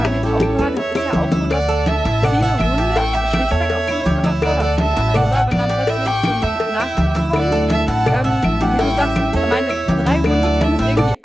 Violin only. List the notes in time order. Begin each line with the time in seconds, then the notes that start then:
0.07 C#5
0.25 A4
0.62 B4
0.79 C#5
0.97 C#5
1.51 D5
1.88 E5
2.24 F#5
2.42 F#5
2.62 E5
2.97 G5
3.14 E5
3.51 C#5
4.45 D5
4.63 D5
4.81 E5
5.17 F#5
5.35 F#5
5.52 D5
5.90 E5
6.06 G5
6.43 E5
7.36 D5
7.72 E5
7.90 F#5
8.26 F#5
8.44 E5
8.62 F#5
8.81 G5
9.01 E5
9.36 C#5
10.27 D5
10.64 E5
10.82 E5
11.00 F#5